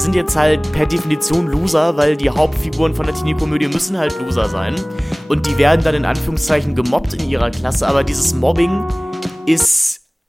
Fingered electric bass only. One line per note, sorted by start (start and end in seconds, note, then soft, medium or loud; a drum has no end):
0.00 0.15 F1 medium
0.29 0.74 E1 loud
1.34 muted fingered electric bass stroke soft
1.54 1.64 F#1 medium
2.02 muted fingered electric bass stroke soft
2.24 2.34 G#1 medium
2.37 2.54 C#2 medium
2.57 2.67 C#2 medium
2.71 2.98 A#1 medium
3.05 3.50 D#2 loud
4.09 muted fingered electric bass stroke soft
4.30 4.40 F2 medium
4.42 4.70 E2 loud
4.77 muted fingered electric bass stroke soft
5.00 5.09 D#2 medium
5.34 5.43 D#2 medium
5.47 5.81 F#1 loud
5.81 6.26 B1 loud
6.51 6.78 F1 loud
6.84 muted fingered electric bass stroke soft
7.05 7.15 G1 medium
7.19 7.46 E1 loud
7.54 7.81 E1 medium
7.88 8.05 E1 loud
8.08 8.19 F#1 medium
8.24 8.56 E2 medium
8.56 9.01 D#2 loud
9.61 muted fingered electric bass stroke soft